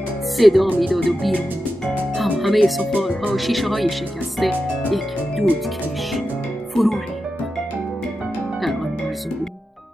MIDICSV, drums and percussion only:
0, 0, Header, 1, 2, 480
1, 0, Start_track
1, 0, Key_signature, 3, "major"
1, 0, Tempo, 318810
1, 101, Time_signature, 4, 2, 24, 8
1, 14269, End_track
2, 0, Start_track
2, 0, Title_t, "Drums"
2, 98, Note_on_c, 9, 60, 70
2, 100, Note_on_c, 9, 63, 35
2, 100, Note_on_c, 9, 70, 67
2, 248, Note_off_c, 9, 60, 0
2, 251, Note_off_c, 9, 63, 0
2, 251, Note_off_c, 9, 70, 0
2, 341, Note_on_c, 9, 60, 34
2, 349, Note_on_c, 9, 63, 33
2, 491, Note_off_c, 9, 60, 0
2, 499, Note_off_c, 9, 63, 0
2, 570, Note_on_c, 9, 60, 57
2, 580, Note_on_c, 9, 63, 103
2, 583, Note_on_c, 9, 75, 61
2, 590, Note_on_c, 9, 70, 76
2, 720, Note_off_c, 9, 60, 0
2, 731, Note_off_c, 9, 63, 0
2, 733, Note_off_c, 9, 75, 0
2, 740, Note_off_c, 9, 70, 0
2, 812, Note_on_c, 9, 60, 36
2, 826, Note_on_c, 9, 63, 38
2, 834, Note_on_c, 9, 70, 27
2, 963, Note_off_c, 9, 60, 0
2, 977, Note_off_c, 9, 63, 0
2, 985, Note_off_c, 9, 70, 0
2, 1047, Note_on_c, 9, 60, 72
2, 1073, Note_on_c, 9, 70, 74
2, 1082, Note_on_c, 9, 63, 33
2, 1198, Note_off_c, 9, 60, 0
2, 1224, Note_off_c, 9, 70, 0
2, 1233, Note_off_c, 9, 63, 0
2, 1307, Note_on_c, 9, 70, 52
2, 1314, Note_on_c, 9, 63, 32
2, 1458, Note_off_c, 9, 70, 0
2, 1465, Note_off_c, 9, 63, 0
2, 1538, Note_on_c, 9, 60, 33
2, 1538, Note_on_c, 9, 61, 80
2, 1544, Note_on_c, 9, 75, 69
2, 1545, Note_on_c, 9, 63, 78
2, 1546, Note_on_c, 9, 70, 66
2, 1689, Note_off_c, 9, 60, 0
2, 1689, Note_off_c, 9, 61, 0
2, 1695, Note_off_c, 9, 75, 0
2, 1696, Note_off_c, 9, 63, 0
2, 1697, Note_off_c, 9, 70, 0
2, 1780, Note_on_c, 9, 60, 29
2, 1795, Note_on_c, 9, 70, 30
2, 1930, Note_off_c, 9, 60, 0
2, 1946, Note_off_c, 9, 70, 0
2, 2014, Note_on_c, 9, 60, 73
2, 2021, Note_on_c, 9, 63, 36
2, 2021, Note_on_c, 9, 75, 69
2, 2023, Note_on_c, 9, 70, 78
2, 2165, Note_off_c, 9, 60, 0
2, 2171, Note_off_c, 9, 75, 0
2, 2172, Note_off_c, 9, 63, 0
2, 2174, Note_off_c, 9, 70, 0
2, 2248, Note_on_c, 9, 60, 37
2, 2263, Note_on_c, 9, 63, 31
2, 2268, Note_on_c, 9, 70, 56
2, 2399, Note_off_c, 9, 60, 0
2, 2414, Note_off_c, 9, 63, 0
2, 2418, Note_off_c, 9, 70, 0
2, 2489, Note_on_c, 9, 60, 55
2, 2494, Note_on_c, 9, 63, 93
2, 2501, Note_on_c, 9, 70, 71
2, 2639, Note_off_c, 9, 60, 0
2, 2645, Note_off_c, 9, 63, 0
2, 2651, Note_off_c, 9, 70, 0
2, 2726, Note_on_c, 9, 60, 36
2, 2743, Note_on_c, 9, 63, 37
2, 2743, Note_on_c, 9, 64, 80
2, 2744, Note_on_c, 9, 75, 64
2, 2746, Note_on_c, 9, 70, 24
2, 2877, Note_off_c, 9, 60, 0
2, 2893, Note_off_c, 9, 63, 0
2, 2893, Note_off_c, 9, 64, 0
2, 2894, Note_off_c, 9, 75, 0
2, 2897, Note_off_c, 9, 70, 0
2, 2967, Note_on_c, 9, 60, 73
2, 2973, Note_on_c, 9, 70, 75
2, 2984, Note_on_c, 9, 63, 34
2, 2984, Note_on_c, 9, 64, 71
2, 3117, Note_off_c, 9, 60, 0
2, 3123, Note_off_c, 9, 70, 0
2, 3135, Note_off_c, 9, 63, 0
2, 3135, Note_off_c, 9, 64, 0
2, 3219, Note_on_c, 9, 63, 32
2, 3227, Note_on_c, 9, 70, 60
2, 3369, Note_off_c, 9, 63, 0
2, 3378, Note_off_c, 9, 70, 0
2, 3454, Note_on_c, 9, 60, 33
2, 3454, Note_on_c, 9, 61, 78
2, 3456, Note_on_c, 9, 63, 34
2, 3469, Note_on_c, 9, 70, 62
2, 3605, Note_off_c, 9, 60, 0
2, 3605, Note_off_c, 9, 61, 0
2, 3606, Note_off_c, 9, 63, 0
2, 3620, Note_off_c, 9, 70, 0
2, 3689, Note_on_c, 9, 63, 31
2, 3697, Note_on_c, 9, 60, 32
2, 3699, Note_on_c, 9, 75, 64
2, 3713, Note_on_c, 9, 70, 32
2, 3839, Note_off_c, 9, 63, 0
2, 3848, Note_off_c, 9, 60, 0
2, 3849, Note_off_c, 9, 75, 0
2, 3863, Note_off_c, 9, 70, 0
2, 3926, Note_on_c, 9, 63, 36
2, 3932, Note_on_c, 9, 60, 76
2, 3950, Note_on_c, 9, 70, 69
2, 4077, Note_off_c, 9, 63, 0
2, 4082, Note_off_c, 9, 60, 0
2, 4101, Note_off_c, 9, 70, 0
2, 4167, Note_on_c, 9, 63, 33
2, 4184, Note_on_c, 9, 60, 33
2, 4190, Note_on_c, 9, 70, 60
2, 4317, Note_off_c, 9, 63, 0
2, 4334, Note_off_c, 9, 60, 0
2, 4340, Note_off_c, 9, 70, 0
2, 4409, Note_on_c, 9, 63, 97
2, 4415, Note_on_c, 9, 60, 66
2, 4423, Note_on_c, 9, 75, 65
2, 4434, Note_on_c, 9, 70, 80
2, 4559, Note_off_c, 9, 63, 0
2, 4566, Note_off_c, 9, 60, 0
2, 4574, Note_off_c, 9, 75, 0
2, 4584, Note_off_c, 9, 70, 0
2, 4659, Note_on_c, 9, 60, 38
2, 4662, Note_on_c, 9, 63, 35
2, 4672, Note_on_c, 9, 70, 25
2, 4809, Note_off_c, 9, 60, 0
2, 4813, Note_off_c, 9, 63, 0
2, 4823, Note_off_c, 9, 70, 0
2, 4887, Note_on_c, 9, 60, 79
2, 4896, Note_on_c, 9, 63, 35
2, 4912, Note_on_c, 9, 70, 70
2, 5038, Note_off_c, 9, 60, 0
2, 5047, Note_off_c, 9, 63, 0
2, 5063, Note_off_c, 9, 70, 0
2, 5141, Note_on_c, 9, 63, 33
2, 5155, Note_on_c, 9, 70, 60
2, 5292, Note_off_c, 9, 63, 0
2, 5305, Note_off_c, 9, 70, 0
2, 5375, Note_on_c, 9, 60, 33
2, 5375, Note_on_c, 9, 61, 71
2, 5376, Note_on_c, 9, 63, 92
2, 5383, Note_on_c, 9, 75, 69
2, 5392, Note_on_c, 9, 70, 72
2, 5525, Note_off_c, 9, 60, 0
2, 5525, Note_off_c, 9, 61, 0
2, 5526, Note_off_c, 9, 63, 0
2, 5534, Note_off_c, 9, 75, 0
2, 5542, Note_off_c, 9, 70, 0
2, 5614, Note_on_c, 9, 60, 29
2, 5615, Note_on_c, 9, 63, 33
2, 5638, Note_on_c, 9, 70, 28
2, 5765, Note_off_c, 9, 60, 0
2, 5765, Note_off_c, 9, 63, 0
2, 5789, Note_off_c, 9, 70, 0
2, 5852, Note_on_c, 9, 63, 39
2, 5854, Note_on_c, 9, 60, 72
2, 5864, Note_on_c, 9, 75, 69
2, 5883, Note_on_c, 9, 70, 67
2, 6002, Note_off_c, 9, 63, 0
2, 6004, Note_off_c, 9, 60, 0
2, 6015, Note_off_c, 9, 75, 0
2, 6034, Note_off_c, 9, 70, 0
2, 6093, Note_on_c, 9, 60, 36
2, 6095, Note_on_c, 9, 63, 36
2, 6120, Note_on_c, 9, 70, 61
2, 6244, Note_off_c, 9, 60, 0
2, 6245, Note_off_c, 9, 63, 0
2, 6271, Note_off_c, 9, 70, 0
2, 6334, Note_on_c, 9, 60, 56
2, 6340, Note_on_c, 9, 63, 99
2, 6358, Note_on_c, 9, 70, 84
2, 6485, Note_off_c, 9, 60, 0
2, 6490, Note_off_c, 9, 63, 0
2, 6509, Note_off_c, 9, 70, 0
2, 6568, Note_on_c, 9, 60, 33
2, 6579, Note_on_c, 9, 75, 60
2, 6580, Note_on_c, 9, 63, 36
2, 6580, Note_on_c, 9, 64, 85
2, 6592, Note_on_c, 9, 70, 24
2, 6718, Note_off_c, 9, 60, 0
2, 6730, Note_off_c, 9, 63, 0
2, 6730, Note_off_c, 9, 64, 0
2, 6730, Note_off_c, 9, 75, 0
2, 6743, Note_off_c, 9, 70, 0
2, 6808, Note_on_c, 9, 60, 75
2, 6826, Note_on_c, 9, 63, 34
2, 6826, Note_on_c, 9, 70, 69
2, 6958, Note_off_c, 9, 60, 0
2, 6976, Note_off_c, 9, 63, 0
2, 6976, Note_off_c, 9, 70, 0
2, 7059, Note_on_c, 9, 63, 32
2, 7066, Note_on_c, 9, 70, 54
2, 7209, Note_off_c, 9, 63, 0
2, 7216, Note_off_c, 9, 70, 0
2, 7292, Note_on_c, 9, 60, 33
2, 7292, Note_on_c, 9, 61, 74
2, 7300, Note_on_c, 9, 63, 35
2, 7308, Note_on_c, 9, 70, 65
2, 7442, Note_off_c, 9, 60, 0
2, 7442, Note_off_c, 9, 61, 0
2, 7451, Note_off_c, 9, 63, 0
2, 7458, Note_off_c, 9, 70, 0
2, 7527, Note_on_c, 9, 60, 36
2, 7532, Note_on_c, 9, 63, 31
2, 7541, Note_on_c, 9, 75, 66
2, 7555, Note_on_c, 9, 70, 28
2, 7677, Note_off_c, 9, 60, 0
2, 7683, Note_off_c, 9, 63, 0
2, 7691, Note_off_c, 9, 75, 0
2, 7705, Note_off_c, 9, 70, 0
2, 7774, Note_on_c, 9, 63, 37
2, 7775, Note_on_c, 9, 60, 72
2, 7794, Note_on_c, 9, 70, 69
2, 7925, Note_off_c, 9, 63, 0
2, 7926, Note_off_c, 9, 60, 0
2, 7944, Note_off_c, 9, 70, 0
2, 8009, Note_on_c, 9, 60, 31
2, 8018, Note_on_c, 9, 63, 36
2, 8160, Note_off_c, 9, 60, 0
2, 8168, Note_off_c, 9, 63, 0
2, 8245, Note_on_c, 9, 60, 57
2, 8254, Note_on_c, 9, 63, 101
2, 8257, Note_on_c, 9, 75, 63
2, 8274, Note_on_c, 9, 70, 80
2, 8396, Note_off_c, 9, 60, 0
2, 8404, Note_off_c, 9, 63, 0
2, 8408, Note_off_c, 9, 75, 0
2, 8425, Note_off_c, 9, 70, 0
2, 8496, Note_on_c, 9, 60, 36
2, 8496, Note_on_c, 9, 63, 38
2, 8524, Note_on_c, 9, 70, 28
2, 8647, Note_off_c, 9, 60, 0
2, 8647, Note_off_c, 9, 63, 0
2, 8674, Note_off_c, 9, 70, 0
2, 8725, Note_on_c, 9, 60, 79
2, 8739, Note_on_c, 9, 63, 33
2, 8761, Note_on_c, 9, 70, 75
2, 8875, Note_off_c, 9, 60, 0
2, 8890, Note_off_c, 9, 63, 0
2, 8911, Note_off_c, 9, 70, 0
2, 8971, Note_on_c, 9, 63, 31
2, 9121, Note_off_c, 9, 63, 0
2, 9208, Note_on_c, 9, 63, 85
2, 9215, Note_on_c, 9, 60, 33
2, 9215, Note_on_c, 9, 61, 82
2, 9217, Note_on_c, 9, 75, 70
2, 9221, Note_on_c, 9, 70, 61
2, 9359, Note_off_c, 9, 63, 0
2, 9365, Note_off_c, 9, 60, 0
2, 9365, Note_off_c, 9, 61, 0
2, 9368, Note_off_c, 9, 75, 0
2, 9371, Note_off_c, 9, 70, 0
2, 9444, Note_on_c, 9, 60, 32
2, 9451, Note_on_c, 9, 63, 31
2, 9471, Note_on_c, 9, 70, 31
2, 9595, Note_off_c, 9, 60, 0
2, 9602, Note_off_c, 9, 63, 0
2, 9621, Note_off_c, 9, 70, 0
2, 9694, Note_on_c, 9, 60, 71
2, 9698, Note_on_c, 9, 63, 37
2, 9699, Note_on_c, 9, 75, 63
2, 9844, Note_off_c, 9, 60, 0
2, 9849, Note_off_c, 9, 63, 0
2, 9850, Note_off_c, 9, 75, 0
2, 9935, Note_on_c, 9, 60, 33
2, 9943, Note_on_c, 9, 63, 33
2, 10085, Note_off_c, 9, 60, 0
2, 10094, Note_off_c, 9, 63, 0
2, 10168, Note_on_c, 9, 60, 58
2, 10180, Note_on_c, 9, 63, 93
2, 10319, Note_off_c, 9, 60, 0
2, 10330, Note_off_c, 9, 63, 0
2, 10413, Note_on_c, 9, 60, 34
2, 10415, Note_on_c, 9, 75, 62
2, 10426, Note_on_c, 9, 63, 35
2, 10426, Note_on_c, 9, 64, 81
2, 10564, Note_off_c, 9, 60, 0
2, 10565, Note_off_c, 9, 75, 0
2, 10576, Note_off_c, 9, 63, 0
2, 10576, Note_off_c, 9, 64, 0
2, 10650, Note_on_c, 9, 60, 63
2, 10663, Note_on_c, 9, 63, 33
2, 10663, Note_on_c, 9, 64, 70
2, 10801, Note_off_c, 9, 60, 0
2, 10814, Note_off_c, 9, 63, 0
2, 10814, Note_off_c, 9, 64, 0
2, 10908, Note_on_c, 9, 63, 31
2, 11059, Note_off_c, 9, 63, 0
2, 11129, Note_on_c, 9, 60, 31
2, 11129, Note_on_c, 9, 61, 73
2, 11142, Note_on_c, 9, 63, 34
2, 11280, Note_off_c, 9, 60, 0
2, 11280, Note_off_c, 9, 61, 0
2, 11293, Note_off_c, 9, 63, 0
2, 11373, Note_on_c, 9, 60, 28
2, 11375, Note_on_c, 9, 63, 27
2, 11377, Note_on_c, 9, 75, 60
2, 11524, Note_off_c, 9, 60, 0
2, 11526, Note_off_c, 9, 63, 0
2, 11528, Note_off_c, 9, 75, 0
2, 11607, Note_on_c, 9, 60, 62
2, 11622, Note_on_c, 9, 63, 34
2, 11757, Note_off_c, 9, 60, 0
2, 11773, Note_off_c, 9, 63, 0
2, 11850, Note_on_c, 9, 60, 34
2, 11860, Note_on_c, 9, 63, 32
2, 12000, Note_off_c, 9, 60, 0
2, 12011, Note_off_c, 9, 63, 0
2, 12082, Note_on_c, 9, 60, 59
2, 12092, Note_on_c, 9, 75, 64
2, 12103, Note_on_c, 9, 63, 87
2, 12232, Note_off_c, 9, 60, 0
2, 12242, Note_off_c, 9, 75, 0
2, 12253, Note_off_c, 9, 63, 0
2, 12326, Note_on_c, 9, 60, 35
2, 12337, Note_on_c, 9, 63, 36
2, 12477, Note_off_c, 9, 60, 0
2, 12488, Note_off_c, 9, 63, 0
2, 12566, Note_on_c, 9, 60, 69
2, 12591, Note_on_c, 9, 63, 31
2, 12717, Note_off_c, 9, 60, 0
2, 12742, Note_off_c, 9, 63, 0
2, 12826, Note_on_c, 9, 63, 30
2, 12976, Note_off_c, 9, 63, 0
2, 13050, Note_on_c, 9, 60, 30
2, 13050, Note_on_c, 9, 61, 67
2, 13052, Note_on_c, 9, 75, 67
2, 13061, Note_on_c, 9, 63, 82
2, 13201, Note_off_c, 9, 60, 0
2, 13201, Note_off_c, 9, 61, 0
2, 13202, Note_off_c, 9, 75, 0
2, 13211, Note_off_c, 9, 63, 0
2, 13296, Note_on_c, 9, 60, 30
2, 13308, Note_on_c, 9, 63, 32
2, 13447, Note_off_c, 9, 60, 0
2, 13458, Note_off_c, 9, 63, 0
2, 13530, Note_on_c, 9, 60, 65
2, 13540, Note_on_c, 9, 75, 67
2, 13545, Note_on_c, 9, 63, 35
2, 13681, Note_off_c, 9, 60, 0
2, 13690, Note_off_c, 9, 75, 0
2, 13696, Note_off_c, 9, 63, 0
2, 13776, Note_on_c, 9, 60, 33
2, 13784, Note_on_c, 9, 63, 33
2, 13927, Note_off_c, 9, 60, 0
2, 13934, Note_off_c, 9, 63, 0
2, 14015, Note_on_c, 9, 63, 93
2, 14017, Note_on_c, 9, 60, 58
2, 14165, Note_off_c, 9, 63, 0
2, 14167, Note_off_c, 9, 60, 0
2, 14269, End_track
0, 0, End_of_file